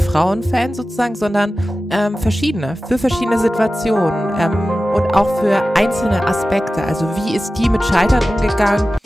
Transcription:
Already playing: ambient pad D#3 G#3 F4, santur C4 D#4 F4 G4 A#4 C5 F5
0.45 darbuka dum
0.57 shaker
0.73 shaker
0.85 shaker
1.13 shaker
1.29 shaker
1.41 shaker
1.58 darbuka dum
1.69 darbuka ka, darbuka tek, shaker
1.86 shaker
1.98 shaker
2.14 darbuka tek
2.26 darbuka ka, darbuka dum, shaker
2.43 shaker
2.55 shaker
2.83 darbuka tek, shaker
3.00 shaker
3.11 santur F4, ambient pad G5
3.28 santur A#4
3.39 santur G#4, darbuka ka, shaker
3.55 santur F5
3.67 santur D#5, shaker
3.95 santur G4, darbuka ka, darbuka tek, shaker
4.12 santur D#4, shaker
4.24 santur G4, shaker
4.41 darbuka ka
4.52 santur G#4, darbuka tek, darbuka dum, shaker
4.68 santur C5, shaker
4.81 shaker
4.97 darbuka dum
5.09 shaker
5.25 santur C4, shaker
5.37 santur F4, shaker
5.54 santur A#4
5.65 santur G#4, shaker
5.82 santur F5, shaker
5.93 santur D#5, shaker
6.10 darbuka dum
6.22 santur G4, darbuka ka, darbuka tek, shaker
6.39 santur D#4, shaker
7.63 analog synth bass F1, ambient pad D#3 G#3 F4, santur F4, kick, closed hi-hat, shaker
7.80 santur A#4
7.92 santur G#4, closed hi-hat, darbuka ka, shaker
8.09 analog synth bass F1, santur F5, closed hi-hat, shaker
8.20 santur D#5, snare, closed hi-hat, shaker
8.36 analog synth bass F1, closed hi-hat
8.48 santur G4, kick, darbuka ka, darbuka tek, shaker
8.65 santur D#4, closed hi-hat, shaker
8.77 santur G4, kick, closed hi-hat, shaker
8.93 analog synth bass F1, darbuka ka

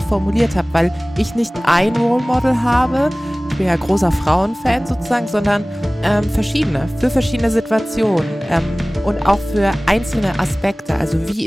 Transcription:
Already playing: upright bass D2, felt piano E3 F3 D4, analog synth pad D4, vibraphone A5
0.00 ride
0.39 snare, ride
0.77 vibraphone F5, ride
1.00 ride
1.16 kick, ride
1.54 felt piano F3 D4 E4, vibraphone A5, ride
1.79 snare
1.94 vibraphone A#5, snare, ride
2.19 snare
2.33 upright bass A1, kick, ride
2.72 upright bass D2, felt piano F3 D4 E4, vibraphone C6, kick, ride
2.96 snare
3.11 ride
3.34 ride
3.50 snare, ride
3.74 snare
3.89 vibraphone A5, ride
4.13 snare
4.27 kick, ride
4.66 felt piano E3 F3 D4, vibraphone F5, kick, ride
4.89 kick
5.05 vibraphone D5, ride
5.28 ride
5.44 upright bass G2, snare, ride
5.82 upright bass A1, felt piano A3 D4 E4, vibraphone E5, kick, ride
6.08 snare
6.22 kick, ride
6.62 snare, ride
7.00 vibraphone D5, ride
7.23 ride
7.39 kick, ride
7.78 felt piano A3 D4 E4, vibraphone E5, ride
8.03 snare
8.17 vibraphone D5, snare, ride
8.41 snare
8.56 upright bass E1, snare, ride
8.79 snare, ride
8.95 upright bass A1, felt piano A3 D4 E4, vibraphone D5, kick, ride
9.19 snare
9.33 ride
9.56 ride
9.72 snare, ride
9.96 snare
10.12 snare, ride
10.22 snare, ride
10.34 snare, ride
10.42 snare, ride
10.50 kick, ride
10.88 felt piano A3 D4 E4, kick, ride
11.12 kick
11.27 ride

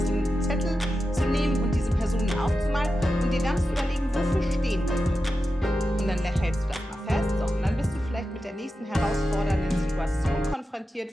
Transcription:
Already playing: 808-style bass F1, grand piano F3 C4 D#4 G#4, analog synth pad F3 G#3 D#4 C5
0.06 closed hi-hat
0.25 closed hi-hat
0.44 closed hi-hat
0.61 closed hi-hat
0.81 clap, closed hi-hat
1.00 closed hi-hat
1.17 808-style bass F1, grand piano F3 C4 D#4 G#4, kick, closed hi-hat
1.37 closed hi-hat
1.55 closed hi-hat
1.73 808-style bass F1, kick, closed hi-hat
1.91 808-style bass F1, kick, closed hi-hat
2.01 closed hi-hat
2.10 closed hi-hat
2.19 closed hi-hat
2.29 808-style bass G#1, grand piano G#4 C5, clap, closed hi-hat
2.47 808-style bass F1, grand piano C5 D#5, kick, closed hi-hat
2.85 grand piano F5, closed hi-hat
3.02 808-style bass F1, grand piano F3 C#4 D#4 C5, analog synth pad C#4 F4, kick, closed hi-hat
3.21 closed hi-hat
3.40 closed hi-hat
3.57 808-style bass F1, kick, closed hi-hat
3.77 clap, closed hi-hat
3.96 closed hi-hat
4.13 grand piano F3 C#4 D#4 C5, closed hi-hat
4.32 808-style bass F1, kick, closed hi-hat
4.51 closed hi-hat
4.70 closed hi-hat
4.87 grand piano F3 C#4 D#4 C5, closed hi-hat
4.97 closed hi-hat
5.06 808-style bass F1, kick, closed hi-hat
5.15 closed hi-hat
5.25 clap, closed hi-hat
5.44 closed hi-hat
5.62 808-style bass G#1, grand piano G#3 G4 A#4 C5, analog synth pad G#3 G4
5.81 closed hi-hat
5.99 closed hi-hat
6.18 closed hi-hat
6.36 808-style bass G#1, kick, closed hi-hat
6.54 closed hi-hat
6.74 clap, closed hi-hat
6.93 closed hi-hat
7.09 808-style bass G#1, grand piano G#3 G4 A#4 C5, kick, closed hi-hat
7.29 closed hi-hat
7.48 closed hi-hat
7.65 808-style bass G#1, kick, closed hi-hat
7.84 808-style bass C2, kick, closed hi-hat
8.95 808-style bass D#1, grand piano D#3 C#4 G#4 F5, kick, closed hi-hat, crash
9.14 closed hi-hat
9.33 closed hi-hat
9.50 808-style bass D#1, kick, closed hi-hat
9.70 snare, closed hi-hat
9.89 closed hi-hat
10.07 808-style bass A#1, open hi-hat
10.24 808-style bass D#1, grand piano D#3 C#4 G#4 F5, kick, closed hi-hat
10.44 closed hi-hat

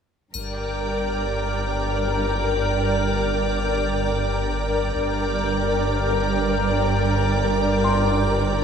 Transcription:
0.34 double bass section G1, sub bass G1, cello section G2, violin section A#4, ambient pad A#4 D5 G5, triangle
2.08 grand piano A#5
4.96 sub bass G1, double bass section G1, cello section G2, violin section A#4, ambient pad A#4 D5 G5
7.84 grand piano C6

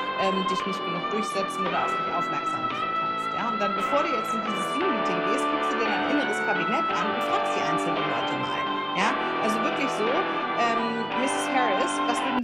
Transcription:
Already playing: fingered electric bass G1, lead electric guitar C5
0.25 fingered electric bass F1, closed hi-hat
0.60 fingered electric bass E1, lead electric guitar D5, kick, closed hi-hat
0.95 closed hi-hat
1.30 fingered electric bass E1, closed hi-hat
1.65 fingered electric bass E1, lead electric guitar E5, snare, closed hi-hat
2.00 fingered electric bass E1, closed hi-hat
2.35 fingered electric bass G#1, closed hi-hat
2.70 fingered electric bass A1, lead electric guitar E5, kick, closed hi-hat
3.06 closed hi-hat
3.41 fingered electric bass A1, kick, closed hi-hat
3.75 fingered electric bass A1, snare
3.94 snare
4.10 fingered electric bass A1
4.28 mid tom
4.45 fingered electric bass E2, lead electric guitar D5, mid tom
4.63 floor tom
4.81 fingered electric bass D2, clean electric guitar D3 F#3 A3 E4, distorted electric guitar D3 A3 D4, kick, closed hi-hat
5.15 clean electric guitar F#3 A3 E4, closed hi-hat
5.50 fingered electric bass D2, clean electric guitar D3 F#3 A3 E4, closed hi-hat
5.85 fingered electric bass D2, distorted electric guitar D3 A3 D4, clean electric guitar F#3 A3 E4, lead electric guitar F#5, snare, closed hi-hat
6.19 fingered electric bass D2, distorted electric guitar D3 A3, clean electric guitar D3 F#3 A3 E4, lead electric guitar F#5, closed hi-hat
6.55 fingered electric bass A1, distorted electric guitar D3 A3, clean electric guitar F#3 A3 E4, lead electric guitar E5, closed hi-hat
6.89 fingered electric bass G1, distorted electric guitar G2 D3 G3, clean electric guitar G3 A3 D4 G4, lead electric guitar D5, kick, closed hi-hat
7.25 clean electric guitar A3 D4 G4, closed hi-hat
7.59 fingered electric bass G1, clean electric guitar G3 A3 D4 G4, closed hi-hat
7.95 fingered electric bass G1, distorted electric guitar G2 D3 G3, clean electric guitar A3 D4 G4, lead electric guitar C5, snare, closed hi-hat
8.30 fingered electric bass G1, distorted electric guitar G2 D3, clean electric guitar G3 A3 D4 G4, closed hi-hat
8.66 fingered electric bass G1, distorted electric guitar G2 D3, clean electric guitar A3 D4 G4, closed hi-hat
9.00 fingered electric bass E1, distorted electric guitar E2 B2 E3, clean electric guitar E3 B3 D4 G4, lead electric guitar D5, kick, closed hi-hat
9.36 clean electric guitar B3 D4 G4, closed hi-hat
9.71 fingered electric bass E1, clean electric guitar E3 B3 D4 G4, lead electric guitar D5, closed hi-hat
10.05 fingered electric bass E1, distorted electric guitar E2 B2 E3, clean electric guitar B3 D4 G4, snare, closed hi-hat
10.41 fingered electric bass E1, distorted electric guitar E2 B2, clean electric guitar E3 B3 D4 G4, closed hi-hat
10.76 fingered electric bass A1, distorted electric guitar E2 B2, clean electric guitar B3 D4 G4, lead electric guitar B4, closed hi-hat
11.10 fingered electric bass G1, distorted electric guitar G2 D3 G3, clean electric guitar G3 C4 D4, lead electric guitar C5, kick, closed hi-hat
11.14 clean electric guitar G4
11.47 clean electric guitar C4 D4 G4, closed hi-hat
11.81 fingered electric bass G1, clean electric guitar G3 C4 D4 G4, kick, closed hi-hat
12.15 fingered electric bass G1, distorted electric guitar G2 D3 G3, clean electric guitar C4 D4 G4, kick
12.22 lead electric guitar B4

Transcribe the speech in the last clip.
ähm, dich nicht genug durchsetzen oder auf dich aufmerksam machen kannst. Ja, und dann, bevor du jetzt in dieses Zoom-Meeting gehst, guckst du dir dein inneres Kabinett an und fragst die einzelnen Leute mal. Ja, also wirklich so, ähm, Mrs. Harris, was würden